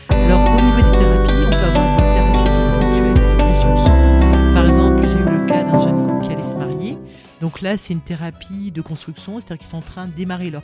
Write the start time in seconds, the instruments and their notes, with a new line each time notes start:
0.09 808-style bass G1, grand piano B2 G3 D4 B4, analog synth pad D3 G3 B3 B4, steel-string acoustic guitar D4, closed hi-hat
0.23 closed hi-hat
0.35 closed hi-hat
0.46 steel-string acoustic guitar F#4, closed hi-hat
0.58 steel-string acoustic guitar G4, closed hi-hat
0.70 closed hi-hat
0.79 808-style bass G1, grand piano B2 G3 D4 B4, closed hi-hat
0.93 steel-string acoustic guitar F#4
1.05 closed hi-hat
1.16 closed hi-hat
1.28 steel-string acoustic guitar G4, closed hi-hat
1.40 closed hi-hat
1.52 steel-string acoustic guitar E4, closed hi-hat
1.63 closed hi-hat
1.75 steel-string acoustic guitar D4, closed hi-hat
1.97 808-style bass G1, grand piano B2 G3 D4 B4, steel-string acoustic guitar D4, analog synth pad A4, closed hi-hat
2.10 closed hi-hat
2.22 closed hi-hat
2.34 steel-string acoustic guitar F#4, closed hi-hat
2.46 steel-string acoustic guitar G4, closed hi-hat
2.57 808-style bass F#1, closed hi-hat
2.68 grand piano B2 G3 D4 B4, closed hi-hat
2.81 steel-string acoustic guitar F#4
2.87 808-style bass G1
2.92 closed hi-hat
3.04 closed hi-hat
3.14 808-style bass G1, grand piano B2 G3 D4 B4, steel-string acoustic guitar G4, closed hi-hat
3.28 closed hi-hat
3.39 steel-string acoustic guitar D4, closed hi-hat
3.51 closed hi-hat
3.61 grand piano B2 G3 D4 B4, closed hi-hat
3.85 808-style bass C2, grand piano C3 G3 E4 C5, analog synth pad E3 G3 C4 E4, steel-string acoustic guitar E4, closed hi-hat
3.98 closed hi-hat
4.10 closed hi-hat
4.21 steel-string acoustic guitar F#4, closed hi-hat
4.33 steel-string acoustic guitar G4, closed hi-hat
4.45 closed hi-hat
4.55 grand piano G3 C4 E4 C5, closed hi-hat
4.68 steel-string acoustic guitar F#4
4.80 closed hi-hat
4.91 808-style bass B1, closed hi-hat
5.03 steel-string acoustic guitar G4, closed hi-hat
5.15 closed hi-hat
5.27 steel-string acoustic guitar E4, closed hi-hat
5.38 closed hi-hat
5.50 steel-string acoustic guitar D4, closed hi-hat
5.72 grand piano C3 G3 E4 C5, steel-string acoustic guitar D4, closed hi-hat
5.85 closed hi-hat
5.97 closed hi-hat
6.08 steel-string acoustic guitar E4, closed hi-hat
6.20 steel-string acoustic guitar G4, closed hi-hat
6.32 closed hi-hat
6.42 grand piano C3 G3 E4 C5, closed hi-hat
6.56 steel-string acoustic guitar F#4
6.89 grand piano C3 G3 E4 C5, steel-string acoustic guitar G4
7.14 steel-string acoustic guitar E4
7.36 grand piano C3 G3 E4 C5